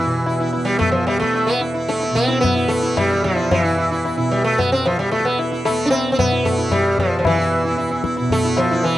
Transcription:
Already playing: tanpura E2 B2 E3, sitar E3
0.00 sitar E4
0.05 tanpura B2
0.26 sitar E4, tabla na
0.40 sitar E4
0.53 tanpura E3, sitar E4, tabla na
0.65 sitar G3
0.79 sitar A3, tabla tin, tabla ge
0.92 sitar F3
1.07 tanpura E3, sitar G3, tabla na
1.20 sitar A3, tabla ke
1.34 sitar E4, tabla tin
1.47 sitar B3
1.59 tanpura E2, sitar E4
1.74 sitar E4
1.89 sitar A3, tabla te
2.00 sitar E4, tabla te
2.11 tanpura B2, sitar C4
2.16 tabla ke
2.28 sitar E4, tabla te
2.41 sitar B3, tabla na, tabla ge
2.55 sitar E4
2.64 tanpura E3, sitar A3
2.71 tabla te
2.82 sitar E4
2.97 sitar G3, tabla na, tabla ge
3.10 sitar E4
3.15 tanpura E3
3.24 sitar F3, tabla ge
3.35 sitar E4
3.51 sitar E3, tabla na, tabla ge
3.64 tanpura E2, sitar E4
3.78 sitar E4
3.91 sitar E4
4.05 sitar E4, tabla na
4.16 tanpura B2, sitar E4
4.31 sitar G3
4.44 sitar A3
4.58 sitar B3, tabla tin, tabla ge
4.67 tanpura E3
4.72 sitar C4
4.86 sitar F3, tabla na
4.99 sitar G3
5.11 sitar A3, tabla tin
5.19 tanpura E3
5.25 sitar B3
5.38 sitar E4, tabla na
5.52 sitar E4
5.65 tanpura E2, sitar A3, tabla na
5.85 sitar D4
5.90 sitar C4, tabla na
6.12 sitar C4
6.19 tanpura B2, sitar B3, tabla na, tabla ge
6.31 sitar E4
6.45 sitar A3, tabla ge
6.58 sitar E4
6.69 tanpura E3, sitar G3, tabla na, tabla ge
6.98 sitar F3, tabla ge
7.19 tanpura E3, sitar F3
7.25 sitar E3, tabla na, tabla ge
7.39 sitar E4
7.65 sitar E4
7.70 tanpura E2
7.77 sitar E4, tabla te
7.90 sitar E4, tabla te
8.04 sitar E4, tabla ke
8.17 tanpura B2, sitar E4, tabla te
8.30 sitar A3, tabla tin, tabla ge
8.44 sitar E4
8.57 sitar F3, tabla na
8.70 tanpura E3, sitar E4
8.83 sitar E3, tabla tin

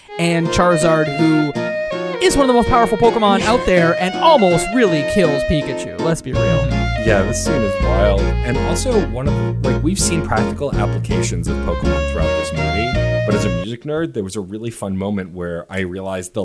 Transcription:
0.09 violin G#4
0.32 violin A#4
0.45 steel-string acoustic guitar F3 A#3 D#4 F4 A#4, violin C5
0.70 violin D#5
0.80 steel-string acoustic guitar F3 A#3 D#4 F4 A#4
1.06 violin F5
1.18 steel-string acoustic guitar F3 A#3 D#4 F4 A#4
1.55 steel-string acoustic guitar F3 A#3 D#4 F4 A#4, violin D#5
1.91 steel-string acoustic guitar F3 D#4 F#4 C#5, violin C#5
2.15 violin A#4
2.30 steel-string acoustic guitar F3 D#4 F#4 C#5
2.66 steel-string acoustic guitar F3 D#4 F#4 C#5
3.03 steel-string acoustic guitar F3 D#4 F#4 C#5, violin G#4
3.25 violin A#4
3.40 steel-string acoustic guitar F3 D#4 F#4 C#5, violin C5
3.65 violin C#5
3.76 steel-string acoustic guitar F3 D#4 F#4 C#5, violin D#5
4.01 violin F#5
4.13 steel-string acoustic guitar F3 D#4 F#4 C#5
4.38 violin F5
4.50 steel-string acoustic guitar F3 D#4 F#4 C#5
4.73 violin D#5
4.86 steel-string acoustic guitar F3 C4 D#4 A4
5.24 steel-string acoustic guitar F3 C4 D#4 A4
5.61 steel-string acoustic guitar F3 C4 D#4 A4
5.99 steel-string acoustic guitar F3 C4 D#4 A4
6.33 upright bass A#1, steel-string acoustic guitar F3 G#3 C#4 F4 A#4, violin C#5
6.71 steel-string acoustic guitar F3 G#3 C#4 F4 A#4, violin F5
6.96 violin D#5
7.07 upright bass F1, steel-string acoustic guitar F3 G#3 C#4 F4 A#4
7.45 steel-string acoustic guitar F3 G#3 C#4 F4 A#4, violin C#5
7.80 upright bass A#1, steel-string acoustic guitar F3 G#3 C#4 F4 A#4, violin C5
8.05 violin A#4
8.17 steel-string acoustic guitar F3 G#3 C#4 F4 A#4, violin G#4
8.53 upright bass F1, steel-string acoustic guitar F3 G#3 C#4 F4 A#4
8.91 steel-string acoustic guitar F3 G#3 C#4 F4 A#4
9.25 upright bass A#1, steel-string acoustic guitar F3 G#3 C#4 F4 A#4
9.64 steel-string acoustic guitar F3 G#3 C#4 F4 A#4
9.99 upright bass F1, steel-string acoustic guitar F3 G#3 C#4 F4 A#4
10.36 steel-string acoustic guitar F3 G#3 C#4 F4 A#4
10.72 upright bass A#1, steel-string acoustic guitar F3 G#3 C#4 F4 A#4
11.09 upright bass A#1, steel-string acoustic guitar F3 G#3 C#4 F4 A#4
11.46 upright bass C2, steel-string acoustic guitar F3 G#3 C#4 F4 A#4
11.71 violin C5
11.82 upright bass C#2, steel-string acoustic guitar F3 G#3 C#4 F4 A#4, violin C#5
12.19 upright bass D#2, steel-string acoustic guitar D#3 F#3 C#4 D#4 A#4, violin C#5
12.56 steel-string acoustic guitar D#3 F#3 C#4 D#4 A#4, violin F5
12.93 upright bass A#1, steel-string acoustic guitar D#3 F#3 C#4 D#4 A#4, violin D#5
13.31 steel-string acoustic guitar D#3 F#3 C#4 D#4 A#4, violin C#5

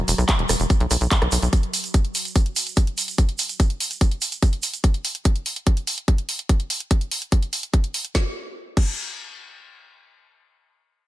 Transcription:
Already playing: ambient pad F#3
0.08 analog synth bass E1, open hi-hat, shaker
0.18 analog synth bass B1, cross-stick, closed hi-hat, shaker
0.28 kick, clap, closed hi-hat, shaker
0.39 analog synth bass E1, closed hi-hat
0.49 analog synth bass E1, cross-stick, open hi-hat, shaker
0.60 analog synth bass E1, closed hi-hat, shaker
0.70 kick, closed hi-hat, shaker
0.80 analog synth bass B1, closed hi-hat
0.91 analog synth bass B1, cross-stick, open hi-hat, shaker
1.01 analog synth bass B1, closed hi-hat, shaker
1.11 kick, clap, closed hi-hat, shaker
1.22 analog synth bass B1, cross-stick, closed hi-hat
1.32 analog synth bass B1, open hi-hat, shaker
1.42 analog synth bass B1, closed hi-hat, shaker
1.53 kick, closed hi-hat, shaker
1.63 closed hi-hat
1.74 open hi-hat, shaker
1.84 closed hi-hat, shaker
1.94 kick, closed hi-hat, shaker
2.05 closed hi-hat
2.15 open hi-hat, shaker
2.25 closed hi-hat, shaker
2.36 kick, closed hi-hat, shaker
2.46 closed hi-hat
2.56 open hi-hat, shaker
2.67 closed hi-hat, shaker
2.77 kick, closed hi-hat, shaker
2.87 closed hi-hat
2.98 open hi-hat, shaker
3.08 closed hi-hat, shaker
3.18 kick, closed hi-hat
3.29 closed hi-hat
3.38 open hi-hat, shaker
3.49 closed hi-hat, shaker
3.60 kick, closed hi-hat, shaker
3.70 closed hi-hat
3.80 open hi-hat, shaker
3.91 closed hi-hat, shaker
4.01 kick, closed hi-hat, shaker
4.11 closed hi-hat
4.22 open hi-hat, shaker
4.32 closed hi-hat, shaker
4.42 kick, closed hi-hat, shaker
4.53 closed hi-hat
4.63 open hi-hat, shaker
4.74 closed hi-hat, shaker
4.84 kick, closed hi-hat
4.94 closed hi-hat
5.05 open hi-hat
5.15 closed hi-hat
5.25 kick, closed hi-hat
5.36 closed hi-hat
5.46 open hi-hat
5.56 closed hi-hat
5.67 kick, closed hi-hat
5.77 closed hi-hat
5.87 open hi-hat
5.98 closed hi-hat
6.08 kick, closed hi-hat
6.18 closed hi-hat
6.29 open hi-hat
6.39 closed hi-hat
6.49 kick, closed hi-hat
6.60 closed hi-hat
6.70 open hi-hat
6.80 closed hi-hat
6.91 kick, closed hi-hat
7.01 closed hi-hat
7.11 open hi-hat
7.22 closed hi-hat
7.32 kick, closed hi-hat
7.42 closed hi-hat
7.53 open hi-hat
7.63 closed hi-hat
7.74 kick, closed hi-hat
7.84 closed hi-hat
7.94 open hi-hat
8.05 closed hi-hat
8.15 kick, snare
8.77 kick, crash

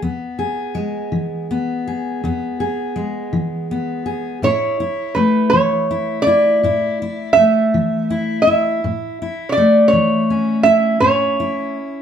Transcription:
0.02 steel-string acoustic guitar E2 B3
0.39 steel-string acoustic guitar G#4
0.75 steel-string acoustic guitar G#3
1.12 steel-string acoustic guitar E3
1.51 steel-string acoustic guitar B3
1.87 steel-string acoustic guitar G#4
2.24 steel-string acoustic guitar E2 B3
2.60 steel-string acoustic guitar G#4
2.96 steel-string acoustic guitar G#3
3.33 steel-string acoustic guitar E3
3.71 steel-string acoustic guitar B3
4.06 steel-string acoustic guitar G#4
4.42 steel-string acoustic guitar A2 E4, resonator guitar played with a steel bar C#5
4.80 steel-string acoustic guitar E4
5.15 steel-string acoustic guitar A3, resonator guitar played with a steel bar B4
5.50 steel-string acoustic guitar E3, resonator guitar played with a steel bar C#5
5.91 steel-string acoustic guitar E4
6.22 resonator guitar played with a steel bar D5
6.27 steel-string acoustic guitar E4
6.63 steel-string acoustic guitar A2 E4
7.02 steel-string acoustic guitar E4
7.33 steel-string acoustic guitar A3, resonator guitar played with a steel bar E5
7.74 steel-string acoustic guitar E3
8.10 steel-string acoustic guitar E4
8.42 resonator guitar played with a steel bar E5
8.47 steel-string acoustic guitar E4
8.84 steel-string acoustic guitar A2
9.22 steel-string acoustic guitar E4
9.49 resonator guitar played with a steel bar C#5 D5
9.57 steel-string acoustic guitar A3
9.88 resonator guitar played with a steel bar C#5
9.93 steel-string acoustic guitar E3
10.30 steel-string acoustic guitar C#4
10.63 steel-string acoustic guitar E4, resonator guitar played with a steel bar E5
11.00 steel-string acoustic guitar A2 C#4, resonator guitar played with a steel bar C#5
11.40 steel-string acoustic guitar E4

